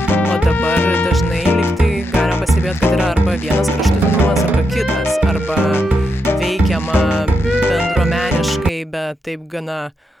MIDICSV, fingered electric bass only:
0, 0, Header, 1, 2, 480
1, 0, Start_track
1, 0, Tempo, 342857
1, 595, Time_signature, 4, 2, 24, 8
1, 12166, End_track
2, 0, Start_track
2, 0, Title_t, "Fingered electric bass"
2, 0, Program_c, 0, 33
2, 114, Note_on_c, 0, 43, 101
2, 499, Note_off_c, 0, 43, 0
2, 597, Note_on_c, 0, 34, 97
2, 788, Note_off_c, 0, 34, 0
2, 1076, Note_on_c, 0, 41, 100
2, 1460, Note_off_c, 0, 41, 0
2, 1558, Note_on_c, 0, 34, 93
2, 1941, Note_off_c, 0, 34, 0
2, 2038, Note_on_c, 0, 41, 108
2, 2421, Note_off_c, 0, 41, 0
2, 2518, Note_on_c, 0, 39, 106
2, 2709, Note_off_c, 0, 39, 0
2, 2998, Note_on_c, 0, 34, 108
2, 3381, Note_off_c, 0, 34, 0
2, 3482, Note_on_c, 0, 39, 94
2, 3863, Note_off_c, 0, 39, 0
2, 3955, Note_on_c, 0, 34, 107
2, 4338, Note_off_c, 0, 34, 0
2, 4435, Note_on_c, 0, 43, 99
2, 4627, Note_off_c, 0, 43, 0
2, 4915, Note_on_c, 0, 38, 98
2, 5299, Note_off_c, 0, 38, 0
2, 5394, Note_on_c, 0, 43, 94
2, 5778, Note_off_c, 0, 43, 0
2, 5875, Note_on_c, 0, 38, 104
2, 6259, Note_off_c, 0, 38, 0
2, 6354, Note_on_c, 0, 36, 100
2, 7123, Note_off_c, 0, 36, 0
2, 7319, Note_on_c, 0, 43, 93
2, 7510, Note_off_c, 0, 43, 0
2, 7796, Note_on_c, 0, 43, 94
2, 8180, Note_off_c, 0, 43, 0
2, 8276, Note_on_c, 0, 36, 106
2, 9045, Note_off_c, 0, 36, 0
2, 9234, Note_on_c, 0, 43, 92
2, 9427, Note_off_c, 0, 43, 0
2, 9715, Note_on_c, 0, 43, 88
2, 10100, Note_off_c, 0, 43, 0
2, 10192, Note_on_c, 0, 31, 103
2, 10962, Note_off_c, 0, 31, 0
2, 11156, Note_on_c, 0, 38, 95
2, 11349, Note_off_c, 0, 38, 0
2, 11637, Note_on_c, 0, 38, 87
2, 12022, Note_off_c, 0, 38, 0
2, 12118, Note_on_c, 0, 31, 108
2, 12166, Note_off_c, 0, 31, 0
2, 12166, End_track
0, 0, End_of_file